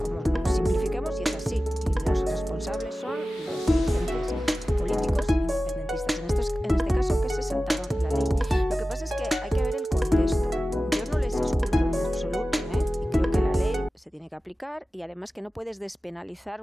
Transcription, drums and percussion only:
0.05 closed hi-hat
0.25 kick, closed hi-hat
0.35 cross-stick
0.45 kick, closed hi-hat
0.65 kick, open hi-hat
0.86 closed hi-hat
1.06 closed hi-hat
1.26 finger snap, cross-stick, snare, closed hi-hat
1.33 closed hi-hat
1.39 closed hi-hat
1.46 kick, closed hi-hat
1.56 closed hi-hat
1.66 closed hi-hat
1.71 closed hi-hat
1.76 closed hi-hat
1.81 closed hi-hat
1.86 kick, closed hi-hat
1.93 cross-stick, closed hi-hat
2.00 closed hi-hat
2.06 kick, closed hi-hat
2.26 open hi-hat
2.47 closed hi-hat
2.67 closed hi-hat
2.74 closed hi-hat
2.80 closed hi-hat
3.67 kick, closed hi-hat, crash
3.88 kick, open hi-hat
4.08 closed hi-hat
4.28 closed hi-hat
4.48 finger snap, cross-stick, snare, closed hi-hat
4.55 closed hi-hat
4.62 closed hi-hat
4.68 kick, closed hi-hat
4.78 closed hi-hat
4.88 closed hi-hat
4.93 closed hi-hat
4.98 closed hi-hat
5.03 closed hi-hat
5.08 kick, closed hi-hat
5.15 cross-stick, closed hi-hat
5.22 closed hi-hat
5.29 kick, closed hi-hat
5.49 open hi-hat
5.69 closed hi-hat
5.89 closed hi-hat
6.09 finger snap, cross-stick, snare, closed hi-hat
6.29 kick, closed hi-hat
6.36 closed hi-hat
6.43 closed hi-hat
6.50 closed hi-hat
6.70 kick, closed hi-hat
6.80 cross-stick
6.90 kick, closed hi-hat
7.10 kick, open hi-hat
7.30 closed hi-hat
7.50 closed hi-hat
7.70 finger snap, cross-stick, snare, closed hi-hat
7.77 closed hi-hat
7.84 closed hi-hat
7.90 kick, closed hi-hat
8.00 closed hi-hat
8.11 closed hi-hat
8.16 closed hi-hat
8.21 closed hi-hat
8.26 closed hi-hat
8.31 kick, closed hi-hat
8.37 cross-stick, closed hi-hat
8.44 closed hi-hat
8.51 kick, closed hi-hat
8.71 open hi-hat
8.91 closed hi-hat
9.11 closed hi-hat
9.18 closed hi-hat
9.25 closed hi-hat
9.31 finger snap, snare, closed hi-hat
9.51 kick, closed hi-hat
9.58 closed hi-hat
9.65 closed hi-hat
9.72 closed hi-hat
9.78 closed hi-hat
9.85 closed hi-hat
9.92 kick, closed hi-hat
9.97 closed hi-hat
9.98 closed hi-hat
10.02 cross-stick, closed hi-hat
10.05 closed hi-hat
10.07 closed hi-hat
10.12 kick, closed hi-hat
10.32 kick, open hi-hat
10.52 closed hi-hat
10.72 closed hi-hat
10.92 finger snap, cross-stick, snare, closed hi-hat
10.99 closed hi-hat
11.06 closed hi-hat
11.13 kick, closed hi-hat
11.23 closed hi-hat
11.33 closed hi-hat
11.38 closed hi-hat
11.43 closed hi-hat
11.48 closed hi-hat
11.53 kick, closed hi-hat
11.60 cross-stick, closed hi-hat
11.66 closed hi-hat
11.73 kick, closed hi-hat
11.93 open hi-hat
12.13 closed hi-hat
12.34 closed hi-hat
12.53 finger snap, cross-stick, snare, closed hi-hat
12.74 kick, closed hi-hat
12.80 closed hi-hat
12.87 closed hi-hat
12.94 closed hi-hat
13.14 kick, closed hi-hat
13.24 cross-stick
13.34 kick, closed hi-hat
13.54 kick, open hi-hat
13.74 closed hi-hat

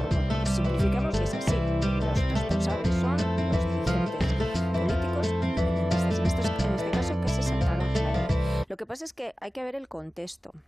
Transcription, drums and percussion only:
0.11 kick, shaker
0.30 shaker
0.34 shaker
0.40 shaker
0.45 shaker
0.64 shaker
0.79 kick, shaker
0.99 shaker
1.13 shaker
1.33 shaker
1.47 kick, snare, shaker
1.67 shaker
1.81 shaker
2.01 shaker
2.16 kick, shaker
2.35 shaker
2.50 shaker
2.69 shaker
2.84 kick, shaker
3.03 shaker
3.18 shaker
3.38 shaker
3.52 kick, shaker
3.72 shaker
3.87 shaker
4.06 shaker
4.20 kick, snare, shaker
4.24 snare
4.27 snare
4.30 snare
4.32 snare
4.37 snare, shaker
4.54 shaker
4.74 shaker
4.88 kick, shaker
5.08 shaker
5.23 shaker
5.42 shaker
5.57 kick, shaker
5.76 shaker
5.91 shaker
6.10 shaker
6.25 kick, shaker
6.44 shaker
6.59 shaker
6.78 shaker
6.93 kick, snare, shaker
7.12 shaker
7.27 shaker
7.46 shaker
7.61 kick, shaker
7.80 shaker
7.83 shaker
7.88 shaker
7.91 shaker
7.93 shaker
7.95 shaker
8.15 shaker
8.29 kick, shaker
8.49 shaker

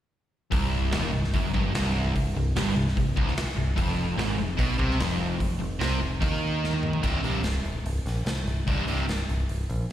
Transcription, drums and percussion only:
0.52 kick, open hi-hat
0.92 snare, open hi-hat
1.24 snare
1.34 kick, open hi-hat
1.54 kick
1.75 snare, open hi-hat
2.16 kick, open hi-hat
2.56 snare, open hi-hat
2.88 snare
2.97 kick, open hi-hat
3.17 kick
3.28 snare
3.37 snare, open hi-hat
3.78 kick, open hi-hat
4.19 snare, open hi-hat
4.59 kick, open hi-hat
4.79 kick
4.90 snare
5.00 snare, open hi-hat
5.40 kick, open hi-hat
5.81 snare, open hi-hat
6.22 kick, open hi-hat
6.64 snare
6.73 high tom
6.83 mid tom
6.93 floor tom
7.03 kick, crash
7.24 open hi-hat
7.44 snare, open hi-hat
7.65 open hi-hat
7.86 open hi-hat
8.06 snare, open hi-hat
8.26 snare, open hi-hat
8.47 open hi-hat
8.68 kick, open hi-hat
8.88 open hi-hat
9.09 snare, open hi-hat
9.29 open hi-hat
9.49 open hi-hat
9.70 open hi-hat

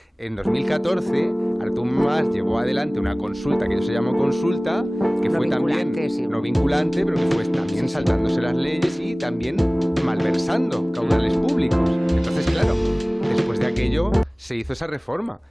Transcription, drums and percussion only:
6.55 kick, closed hi-hat
6.77 closed hi-hat
6.93 closed hi-hat
7.16 snare
7.31 snare, closed hi-hat
7.54 snare
7.68 closed hi-hat
8.06 kick, closed hi-hat
8.29 closed hi-hat
8.82 snare, closed hi-hat
9.20 closed hi-hat
9.43 closed hi-hat
9.58 kick, closed hi-hat
9.82 closed hi-hat
9.96 snare, closed hi-hat
10.20 snare
10.34 closed hi-hat
10.73 closed hi-hat
10.95 closed hi-hat
11.10 kick, closed hi-hat
11.33 closed hi-hat
11.49 closed hi-hat
11.71 kick, closed hi-hat
11.86 closed hi-hat
12.09 closed hi-hat
12.24 closed hi-hat
12.47 snare, closed hi-hat
12.62 kick, closed hi-hat, crash
12.85 closed hi-hat
13.00 closed hi-hat
13.23 snare
13.38 snare, closed hi-hat
13.61 snare
13.76 closed hi-hat
14.14 kick, closed hi-hat

